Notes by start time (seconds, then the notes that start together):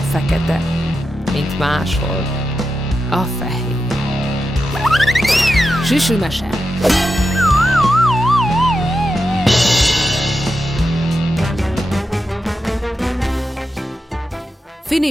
Already playing: C#1 C#2
0.29 E1 E2, kick, open hi-hat
0.62 open hi-hat
0.94 C#1 C#2, open hi-hat
1.27 F#1 F#2, snare, open hi-hat
1.60 open hi-hat
1.78 snare
1.93 C#1 C#2, kick, open hi-hat
2.26 open hi-hat
2.58 snare, open hi-hat
2.91 B1 B2, kick, open hi-hat
3.25 open hi-hat
3.57 open hi-hat
3.90 C#1 C#2, snare, open hi-hat
4.23 open hi-hat
4.40 snare
4.56 C#1 C#2, kick, crash
4.89 open hi-hat
5.21 snare, open hi-hat
5.54 E1 E2, kick, open hi-hat
5.87 open hi-hat
6.19 C#1 C#2, open hi-hat
6.52 F#1 F#2, snare, open hi-hat
6.85 open hi-hat
7.03 snare
7.18 F#1 F#2, kick, open hi-hat
7.50 C#1 C#2, kick, open hi-hat
7.83 B1 B2, snare, open hi-hat
8.17 open hi-hat
8.48 E1 E2, snare
8.82 mid tom
9.14 F#1 F#2, snare
9.31 mid tom
9.47 B1 B2, floor tom
9.65 snare
9.80 C#1 C#2, kick, crash
9.96 snare, closed hi-hat
10.12 closed hi-hat
10.46 snare, closed hi-hat
10.78 E1 E2, kick, closed hi-hat
11.11 closed hi-hat
11.44 C#1 C#2, closed hi-hat
11.76 F#1 F#2, snare, closed hi-hat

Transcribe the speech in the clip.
fekete, mint máshol. A fehér. Süsümese. Fini